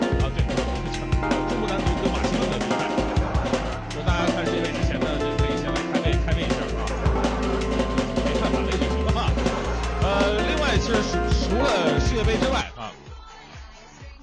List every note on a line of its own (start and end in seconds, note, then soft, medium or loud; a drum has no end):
0.00 0.19 G#3 loud
0.00 0.17 A#3 medium
0.00 0.19 C4 medium
0.00 0.19 C#4 medium
0.00 0.24 F4 loud
0.00 0.17 G#4 medium
0.00 0.19 A#4 loud
0.00 snare loud
0.00 closed hi-hat medium
0.00 ride medium
0.12 kick medium
0.20 0.59 F1 loud
0.20 3.14 G#3 medium
0.20 3.14 D#4 medium
0.20 3.14 F4 medium
0.20 3.14 G5 medium
0.20 kick loud
0.20 closed hi-hat medium
0.20 ride loud
0.39 kick loud
0.39 closed hi-hat medium
0.39 ride medium
0.49 snare soft
0.49 snare medium
0.57 0.74 C2 medium
0.57 snare loud
0.57 closed hi-hat medium
0.57 ride medium
0.67 snare medium
0.75 1.12 F1 medium
0.75 closed hi-hat medium
0.75 ride medium
0.86 snare soft
0.94 closed hi-hat medium
0.94 ride loud
1.12 2.07 F1 loud
1.12 kick medium
1.12 closed hi-hat medium
1.12 ride medium
1.23 2.69 D#4 loud
1.23 2.69 G4 medium
1.23 2.69 G#4 medium
1.23 2.69 F5 loud
1.23 snare soft
1.31 snare loud
1.31 closed hi-hat medium
1.31 ride medium
1.41 ride soft
1.50 snare medium
1.50 closed hi-hat medium
1.50 ride medium
1.68 closed hi-hat medium
1.68 ride loud
1.78 snare soft
1.78 closed hi-hat soft
1.86 kick medium
1.86 snare loud
1.86 closed hi-hat medium
1.86 ride medium
1.96 snare soft
2.05 2.22 C2 medium
2.05 snare loud
2.05 closed hi-hat medium
2.05 ride medium
2.15 snare soft
2.15 snare loud
2.15 closed hi-hat medium
2.24 2.60 F1 medium
2.24 snare loud
2.24 closed hi-hat medium
2.24 ride medium
2.32 snare loud
2.32 closed hi-hat medium
2.32 ride medium
2.42 snare loud
2.42 closed hi-hat medium
2.42 ride medium
2.52 snare loud
2.52 closed hi-hat medium
2.52 ride soft
2.61 snare medium
2.61 snare loud
2.61 closed hi-hat medium
2.61 ride medium
2.71 3.16 D#4 loud
2.71 3.16 G4 loud
2.71 3.16 G#4 loud
2.71 3.16 F5 loud
2.71 snare loud
2.71 closed hi-hat medium
2.71 ride medium
2.79 snare loud
2.79 closed hi-hat medium
2.79 ride soft
2.89 snare soft
2.89 ride medium
2.98 3.07 G#1 medium
2.98 snare loud
2.98 closed hi-hat medium
2.98 ride medium
3.07 snare soft
3.16 3.55 D1 loud
3.16 6.10 F3 medium
3.16 12.62 C4 medium
3.16 6.10 D4 medium
3.16 6.10 E5 medium
3.16 12.62 C6 medium
3.16 kick loud
3.16 closed hi-hat medium
3.16 ride medium
3.35 kick loud
3.35 closed hi-hat medium
3.35 ride medium
3.45 snare medium
3.53 3.71 A1 medium
3.53 snare loud
3.53 closed hi-hat medium
3.53 ride medium
3.64 snare medium
3.72 4.07 D1 medium
3.72 closed hi-hat medium
3.72 ride medium
3.82 snare soft
3.90 closed hi-hat medium
3.90 ride medium
4.08 5.03 D1 loud
4.08 kick loud
4.08 closed hi-hat medium
4.08 ride medium
4.19 5.65 C4 loud
4.19 5.65 E4 loud
4.19 5.65 F4 medium
4.19 5.65 D5 loud
4.19 snare soft
4.27 snare loud
4.27 closed hi-hat medium
4.27 ride loud
4.37 ride soft
4.46 4.69 A4 loud
4.46 snare medium
4.46 closed hi-hat medium
4.46 ride medium
4.56 snare soft
4.64 closed hi-hat medium
4.64 ride loud
4.74 snare soft
4.74 closed hi-hat soft
4.83 kick medium
4.83 closed hi-hat medium
4.83 ride medium
4.94 snare medium
5.01 5.19 A1 medium
5.01 snare loud
5.01 closed hi-hat medium
5.01 ride loud
5.12 snare medium
5.20 5.59 D1 medium
5.20 5.37 A4 loud
5.20 closed hi-hat medium
5.20 ride medium
5.30 snare soft
5.38 5.61 A4 loud
5.38 kick loud
5.38 closed hi-hat medium
5.38 ride medium
5.49 snare medium
5.57 5.69 F1 medium
5.57 closed hi-hat medium
5.57 ride medium
5.67 5.75 A1 loud
5.67 6.12 C4 loud
5.67 6.12 E4 medium
5.67 6.12 F4 medium
5.67 6.12 D5 loud
5.67 ride soft
5.75 snare loud
5.75 closed hi-hat medium
5.75 ride medium
5.94 snare loud
5.94 closed hi-hat medium
5.94 ride medium
6.04 6.17 F4 loud
6.04 kick medium
6.12 6.52 A1 loud
6.12 9.06 A3 medium
6.12 9.06 G4 medium
6.12 9.06 A4 medium
6.12 kick loud
6.12 closed hi-hat medium
6.12 ride medium
6.31 kick medium
6.31 closed hi-hat medium
6.31 ride medium
6.41 snare medium
6.50 6.67 E1 medium
6.50 snare loud
6.50 closed hi-hat medium
6.50 ride medium
6.60 snare medium
6.68 7.04 A1 medium
6.68 closed hi-hat medium
6.68 ride medium
6.78 snare soft
6.87 closed hi-hat medium
6.87 ride medium
7.05 8.00 A1 loud
7.05 kick loud
7.05 closed hi-hat medium
7.05 ride medium
7.15 8.52 G3 loud
7.15 8.52 B3 loud
7.15 8.52 C4 loud
7.15 8.52 A4 loud
7.15 snare soft
7.24 snare loud
7.24 closed hi-hat medium
7.24 ride medium
7.34 ride soft
7.42 snare medium
7.42 closed hi-hat medium
7.42 ride medium
7.52 snare soft
7.61 closed hi-hat medium
7.61 ride loud
7.71 snare soft
7.71 closed hi-hat soft
7.79 snare loud
7.79 closed hi-hat medium
7.79 ride medium
7.89 snare soft
7.98 8.15 E1 medium
7.98 snare loud
7.98 closed hi-hat medium
7.98 ride medium
8.08 snare medium
8.16 8.55 A1 medium
8.16 snare loud
8.16 closed hi-hat medium
8.16 ride medium
8.25 snare loud
8.25 snare soft
8.25 ride medium
8.35 snare loud
8.35 closed hi-hat medium
8.35 ride medium
8.45 snare loud
8.45 ride medium
8.53 8.92 C2 medium
8.53 8.64 G3 medium
8.53 8.64 B3 medium
8.53 8.64 C4 medium
8.53 8.64 A4 medium
8.53 snare loud
8.53 closed hi-hat medium
8.53 ride medium
8.64 snare soft
8.72 snare loud
8.72 closed hi-hat medium
8.72 ride medium
8.82 snare loud
8.82 ride medium
8.90 9.07 D2 medium
8.90 9.01 G3 medium
8.90 9.01 B3 medium
8.90 9.01 C4 medium
8.90 9.01 A4 medium
8.90 snare soft
8.90 closed hi-hat medium
9.01 ride medium
9.09 9.48 A#1 loud
9.09 12.02 A#3 medium
9.09 12.02 G#4 medium
9.09 kick loud
9.09 closed hi-hat medium
9.09 ride loud
9.27 kick loud
9.27 closed hi-hat medium
9.27 ride medium
9.37 snare medium
9.46 9.63 F1 medium
9.46 snare loud
9.46 closed hi-hat medium
9.46 ride medium
9.56 snare medium
9.64 10.00 A#1 medium
9.64 closed hi-hat medium
9.64 ride medium
9.75 snare soft
9.83 closed hi-hat medium
9.83 ride medium
10.02 10.96 A#1 loud
10.02 kick loud
10.02 closed hi-hat medium
10.02 ride medium
10.12 11.58 G#3 loud
10.12 11.58 C4 medium
10.12 11.58 C#4 medium
10.12 11.58 A#4 loud
10.12 snare soft
10.20 snare loud
10.20 closed hi-hat medium
10.20 ride medium
10.31 ride soft
10.38 10.61 F4 loud
10.38 snare medium
10.38 closed hi-hat medium
10.38 ride medium
10.48 snare soft
10.57 closed hi-hat medium
10.57 ride medium
10.67 snare medium
10.67 closed hi-hat soft
10.76 kick loud
10.76 closed hi-hat medium
10.76 ride medium
10.85 snare soft
10.94 11.11 F1 medium
10.94 snare loud
10.94 closed hi-hat medium
10.94 ride medium
11.05 snare medium
11.13 11.51 A#1 medium
11.13 11.30 F4 loud
11.13 closed hi-hat medium
11.13 ride medium
11.23 snare soft
11.31 kick loud
11.31 closed hi-hat medium
11.31 ride medium
11.41 snare medium
11.50 11.61 C#2 medium
11.50 11.79 F4 loud
11.50 closed hi-hat medium
11.50 ride medium
11.60 11.68 F1 loud
11.60 12.05 G#3 loud
11.60 12.05 C4 loud
11.60 12.05 C#4 loud
11.60 12.05 A#4 loud
11.60 ride soft
11.68 snare loud
11.68 closed hi-hat medium
11.68 ride medium
11.87 12.10 F4 loud
11.87 snare loud
11.87 closed hi-hat medium
11.87 ride medium
11.97 kick loud
12.05 12.44 F1 loud
12.05 12.62 G#3 medium
12.05 12.62 D#4 medium
12.05 12.62 F4 medium
12.05 12.62 G5 medium
12.05 kick loud
12.05 closed hi-hat medium
12.05 ride medium
12.24 kick loud
12.24 closed hi-hat medium
12.24 ride medium
12.34 snare soft
12.34 snare medium
12.42 12.59 C2 medium
12.42 snare loud
12.42 closed hi-hat medium
12.42 ride loud
12.52 snare medium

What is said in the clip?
啊对啊，这这呃，中国男足跟马其顿的比赛。就大家看世界杯之前呢，就可以先来开胃开胃一下啊，啊，就这别看反胃就行啊。呃，另外，其实除除了世界杯之外啊。